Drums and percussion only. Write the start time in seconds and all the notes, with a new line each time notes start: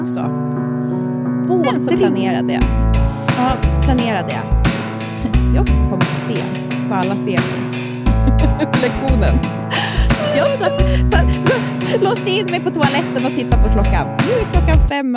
2.61 closed hi-hat
2.94 closed hi-hat
3.28 snare, closed hi-hat
3.63 closed hi-hat
3.82 closed hi-hat
3.98 closed hi-hat
4.30 closed hi-hat
4.65 snare, closed hi-hat
5.00 open hi-hat
5.34 closed hi-hat
5.67 closed hi-hat
6.01 snare, closed hi-hat
6.35 snare, closed hi-hat
6.55 closed hi-hat
6.71 closed hi-hat
7.03 closed hi-hat
7.37 snare, closed hi-hat
7.73 open hi-hat
8.06 closed hi-hat
8.39 closed hi-hat
8.74 snare, closed hi-hat
9.08 closed hi-hat
9.27 closed hi-hat
9.43 closed hi-hat
9.75 closed hi-hat
10.10 snare, closed hi-hat
10.45 open hi-hat
10.79 closed hi-hat
11.12 closed hi-hat
11.33 closed hi-hat
11.46 snare, closed hi-hat
11.81 snare, closed hi-hat
12.16 closed hi-hat
12.48 closed hi-hat
12.83 snare, closed hi-hat
13.18 open hi-hat
13.52 kick, closed hi-hat
13.84 closed hi-hat
14.19 snare, closed hi-hat
14.54 closed hi-hat
14.73 kick, closed hi-hat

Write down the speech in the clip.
också. Båtring. Sen så planerade jag. Ja, planerade jag. Jag ska komma in sent, så alla ser mig till lektionen. Så jag satt, satt, lå- låste in mig på toaletten och tittade på klockan. Nu är klockan fem